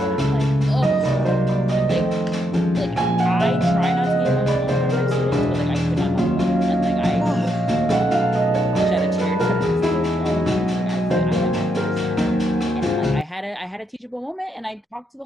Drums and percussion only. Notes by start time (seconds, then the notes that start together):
0.18 kick, cross-stick, snare
0.40 snare
0.61 snare
0.82 kick, snare
1.04 kick, cross-stick, snare
1.25 snare
1.47 snare
1.68 kick, snare
1.89 kick, cross-stick, snare
2.11 snare
2.32 cross-stick, snare
2.53 kick, snare
2.75 kick, snare
2.96 cross-stick, snare
3.18 snare
3.39 kick, snare
3.61 kick, cross-stick, snare
3.82 snare
4.03 snare
4.25 kick, snare
4.46 kick, cross-stick, snare
4.68 snare
4.89 snare
5.11 kick, snare
5.32 kick, cross-stick, snare
5.54 snare
5.75 cross-stick, snare
5.96 kick, snare
6.18 kick, snare
6.39 cross-stick, snare
6.61 snare
6.82 kick, snare
7.04 kick, cross-stick, snare
7.25 snare
7.47 snare
7.68 kick, snare
7.89 kick, cross-stick, snare
8.11 snare
8.32 snare
8.54 kick, snare
8.75 kick, cross-stick, snare
8.97 snare
9.18 cross-stick, snare
9.39 kick, snare
9.61 kick, snare
9.82 cross-stick, snare
10.04 snare
10.25 kick, snare
10.46 kick, cross-stick, snare
10.68 snare
10.89 snare
11.10 kick, snare
11.32 kick, cross-stick, snare
11.53 snare
11.74 snare
11.96 kick, snare
12.17 kick, cross-stick, snare
12.39 snare
12.61 cross-stick, snare
12.82 kick, snare
13.03 kick, snare